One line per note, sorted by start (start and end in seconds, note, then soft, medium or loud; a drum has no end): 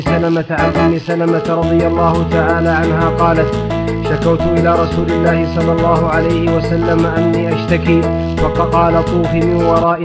0.06 0.19 E2 medium
0.06 0.17 D4 loud
0.06 0.17 E4 loud
0.06 0.17 G#4 medium
0.06 0.15 D5 medium
0.06 0.15 E5 medium
0.06 0.15 G#5 medium
0.06 low bongo medium
0.06 low conga medium
0.06 long guiro loud
0.06 claves loud
0.06 maracas medium
0.58 0.71 E2 medium
0.58 0.69 D4 medium
0.58 0.69 E4 medium
0.58 0.69 G#4 medium
0.58 0.67 D5 medium
0.58 0.67 E5 medium
0.58 0.67 G#5 medium
0.58 low bongo medium
0.58 low conga loud
0.58 long guiro loud
0.58 claves loud
0.58 maracas loud
0.75 0.88 E2 medium
0.75 0.86 D4 medium
0.75 0.86 E4 medium
0.75 0.86 G#4 medium
0.75 0.84 D5 loud
0.75 0.85 E5 loud
0.75 0.84 G#5 medium
0.75 low bongo loud
0.75 low conga loud
0.75 long guiro loud
0.75 claves medium
0.75 maracas medium
1.10 cowbell loud
1.10 high conga soft
1.10 claves medium
1.10 maracas medium
1.27 1.56 A3 medium
1.27 1.56 G#4 medium
1.27 1.56 A4 medium
1.27 high conga soft
1.27 maracas medium
1.45 cowbell medium
1.45 high conga loud
1.45 short guiro medium
1.45 maracas medium
1.62 2.10 E2 loud
1.62 1.90 E3 medium
1.62 1.91 E4 medium
1.62 1.91 E5 medium
1.62 high conga soft
1.62 short guiro medium
1.62 maracas soft
1.79 cowbell loud
1.79 high conga soft
1.79 low conga medium
1.79 long guiro medium
1.79 claves medium
1.79 maracas medium
1.96 2.25 A3 medium
1.96 2.25 G#4 medium
1.96 2.25 A4 medium
1.96 high conga soft
2.14 2.95 E2 medium
2.14 cowbell medium
2.14 high conga medium
2.14 short guiro medium
2.14 maracas medium
2.31 2.46 G#3 medium
2.31 2.46 G#4 medium
2.31 2.46 B4 medium
2.31 cowbell medium
2.31 high conga medium
2.31 short guiro medium
2.31 claves medium
2.31 maracas soft
2.48 2.77 E3 medium
2.48 2.77 E4 medium
2.48 2.78 E5 medium
2.48 cowbell loud
2.48 long guiro medium
2.48 maracas medium
2.66 high conga soft
2.66 maracas medium
2.83 2.98 G#3 medium
2.83 2.98 G#4 medium
2.83 2.98 B4 medium
2.83 cowbell medium
2.83 high conga loud
2.83 short guiro medium
2.83 claves medium
2.83 maracas medium
3.00 3.49 B1 medium
3.00 3.29 G#3 medium
3.00 3.29 G#4 medium
3.00 3.30 B4 medium
3.00 cowbell medium
3.00 high conga soft
3.00 short guiro medium
3.00 maracas soft
3.18 cowbell loud
3.18 high conga soft
3.18 long guiro medium
3.18 maracas medium
3.35 3.64 G#3 medium
3.35 3.64 G#4 medium
3.35 3.64 B4 medium
3.35 high conga soft
3.35 claves medium
3.35 maracas medium
3.52 4.34 A1 medium
3.52 cowbell medium
3.52 high conga medium
3.52 short guiro medium
3.52 maracas medium
3.70 3.98 E3 medium
3.70 3.98 E4 medium
3.70 3.99 E5 medium
3.70 cowbell medium
3.70 high conga medium
3.70 short guiro medium
3.70 maracas soft
3.87 cowbell loud
3.87 high conga soft
3.87 long guiro medium
3.87 claves medium
3.87 maracas medium
4.04 4.33 A3 medium
4.04 4.33 G#4 medium
4.04 4.33 A4 medium
4.04 high conga soft
4.04 maracas medium
4.22 cowbell medium
4.22 high conga loud
4.22 short guiro medium
4.22 maracas medium
4.39 4.87 E2 loud
4.39 4.68 E3 medium
4.39 4.68 E4 medium
4.39 4.68 E5 medium
4.39 high conga soft
4.39 short guiro medium
4.39 maracas soft
4.56 cowbell loud
4.56 high conga soft
4.56 low conga medium
4.56 long guiro medium
4.56 claves medium
4.56 maracas medium
4.74 5.02 A3 medium
4.74 5.03 G#4 medium
4.74 5.03 A4 medium
4.74 maracas medium
4.91 5.72 E2 medium
4.91 cowbell medium
4.91 high conga medium
4.91 short guiro medium
4.91 maracas medium
5.08 5.23 G#3 medium
5.08 5.23 G#4 medium
5.08 5.23 B4 medium
5.08 cowbell medium
5.08 high conga medium
5.08 short guiro medium
5.08 claves medium
5.08 maracas soft
5.25 5.54 E3 medium
5.25 5.54 E4 medium
5.25 5.54 E5 medium
5.25 cowbell loud
5.25 high conga soft
5.25 long guiro medium
5.25 maracas medium
5.43 high conga soft
5.60 5.74 G#3 medium
5.60 5.75 G#4 medium
5.60 5.75 B4 medium
5.60 cowbell medium
5.60 high conga medium
5.60 short guiro medium
5.60 claves medium
5.60 maracas medium
5.78 6.10 B1 medium
5.78 6.06 G#3 medium
5.78 6.07 G#4 medium
5.78 6.07 B4 medium
5.78 cowbell medium
5.78 high conga soft
5.78 short guiro medium
5.78 maracas soft
5.95 cowbell loud
5.95 high conga soft
5.95 long guiro medium
5.95 maracas medium
6.12 6.28 B1 medium
6.12 6.41 G#3 medium
6.12 6.41 G#4 medium
6.12 6.41 B4 medium
6.12 high conga soft
6.12 claves medium
6.12 maracas medium
6.29 7.10 A1 medium
6.29 cowbell medium
6.29 high conga medium
6.29 short guiro medium
6.29 maracas medium
6.47 6.75 E3 medium
6.47 6.75 E4 medium
6.47 6.76 E5 medium
6.47 cowbell medium
6.47 high conga medium
6.47 short guiro medium
6.47 maracas soft
6.64 cowbell loud
6.64 long guiro medium
6.64 claves medium
6.64 maracas medium
6.82 7.10 A3 medium
6.82 7.10 G#4 medium
6.82 7.10 A4 medium
6.82 high conga soft
6.99 cowbell medium
6.99 high conga loud
6.99 short guiro medium
6.99 maracas medium
7.16 7.65 A2 loud
7.16 7.45 E3 medium
7.16 7.45 E4 medium
7.16 7.45 E5 medium
7.16 short guiro medium
7.16 maracas soft
7.33 cowbell loud
7.33 high conga soft
7.33 low conga medium
7.33 long guiro medium
7.33 claves medium
7.33 maracas medium
7.51 7.79 A3 medium
7.51 7.79 G#4 medium
7.51 7.80 A4 medium
7.51 high conga soft
7.51 maracas medium
7.68 8.49 E2 medium
7.68 cowbell medium
7.68 high conga medium
7.68 short guiro medium
7.68 maracas medium
7.85 8.00 G#3 medium
7.85 8.00 G#4 medium
7.85 8.01 B4 medium
7.85 cowbell medium
7.85 high conga medium
7.85 short guiro medium
7.85 claves medium
7.85 maracas soft
8.02 8.32 E3 medium
8.02 8.32 E4 medium
8.02 8.32 E5 medium
8.02 cowbell loud
8.02 high conga soft
8.02 long guiro medium
8.02 maracas medium
8.20 high conga soft
8.37 8.52 G#3 medium
8.37 8.52 G#4 medium
8.37 8.52 B4 medium
8.37 cowbell medium
8.37 high conga medium
8.37 short guiro medium
8.37 claves medium
8.37 maracas medium
8.55 8.87 B1 medium
8.55 8.84 G#3 medium
8.55 8.84 G#4 medium
8.55 8.84 B4 medium
8.55 cowbell medium
8.55 high conga soft
8.55 short guiro medium
8.55 maracas soft
8.72 cowbell loud
8.72 high conga soft
8.72 long guiro medium
8.72 maracas medium
8.89 9.06 B1 medium
8.89 9.18 G#3 medium
8.89 9.19 G#4 medium
8.89 9.19 B4 medium
8.89 high conga soft
8.89 claves medium
9.06 9.84 A1 medium
9.06 cowbell medium
9.06 high conga medium
9.06 short guiro medium
9.06 maracas medium
9.24 9.53 E3 medium
9.24 9.53 E4 medium
9.24 9.53 E5 medium
9.24 cowbell medium
9.24 short guiro medium
9.24 maracas soft
9.41 cowbell loud
9.41 high conga soft
9.41 long guiro medium
9.41 claves medium
9.41 maracas medium
9.59 9.84 A3 medium
9.59 9.84 G#4 medium
9.59 9.84 A4 medium
9.59 high conga soft
9.59 maracas medium
9.76 cowbell medium
9.76 high conga loud
9.76 short guiro medium
9.76 maracas medium